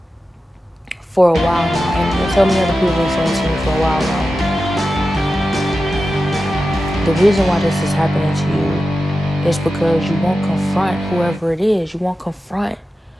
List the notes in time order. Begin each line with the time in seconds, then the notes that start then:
1.36 F1 F2 C3 F3 A3 C4 F4 F5, kick, open hi-hat
1.55 F1 F2 C3 F3 F4 F5
1.73 F1 F2 C3 F3 A4 A5, snare, open hi-hat
1.92 F1 F2 C3 F3 A3 C4 F4 A4 A5, kick
2.11 F1 F2 C3 F3 G4 G5, kick, open hi-hat
2.31 F1 F2 C3 F3 F4 F5, kick
2.49 F1 F2 C3 F3 A3 C4 F4 F5, snare, open hi-hat
2.69 C2 C3 G3 C4 E4 G4 E5, kick
2.87 C2 C3 G3 C4, kick, open hi-hat
3.06 C2 C3 G3 C4
3.25 C2 C3 G3 C4 E4 G4, snare, open hi-hat
3.45 C2 C3 G3 C4, kick
3.63 C2 C3 G3 C4, kick, open hi-hat
3.81 C2 C3 G3 C4 E4 G4, kick
4.01 C2 C3 G3 C4, snare, open hi-hat
4.20 F1 C3 G3 C4, kick
4.39 G1 G2 D3 G3 B3 D4 F4 G4 F5, kick, open hi-hat
4.57 G1 G2 D3 G3 F4 F5
4.76 G1 G2 D3 G3 A4 A5, snare, open hi-hat
4.94 G1 G2 D3 G3 B3 D4 G4, kick
5.15 G1 G2 D3 G3 G4 G5, kick, open hi-hat
5.34 G1 G2 D3 G3, kick
5.53 G1 G2 D3 G3 B3 D4 G4, snare, open hi-hat
5.73 G1 G2 D3 G3, kick
5.93 G1 G2 D3 G3 B3 D4 G4, kick, open hi-hat
6.12 G1 G2 D3 G3
6.32 G1 G2 D3 G3, snare, open hi-hat
6.52 G1 G2 D3 G3 B3 D4 G4, kick
6.73 G1 G2 D3 G3, kick, open hi-hat
6.94 G1 G2 D3 G3, kick
7.15 G1 G2 D3 G3 B3 D4 G4, snare
7.37 G1 G2 D3 B3 D4, kick, crash
7.41 G3